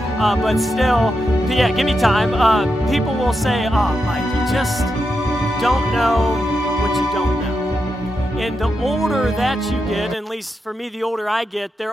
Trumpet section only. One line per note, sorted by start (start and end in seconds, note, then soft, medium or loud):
0.05 1.28 F#5 medium
1.28 2.34 D5 loud
2.51 3.10 A4 medium
3.11 3.41 F#5 medium
3.42 3.57 E5 medium
3.58 3.72 F#5 medium
3.73 4.93 F#5 medium
4.95 6.15 B5 loud
6.17 7.37 B5 loud
7.40 8.32 D5 medium
8.63 9.81 D#5 medium
9.85 10.14 C#5 medium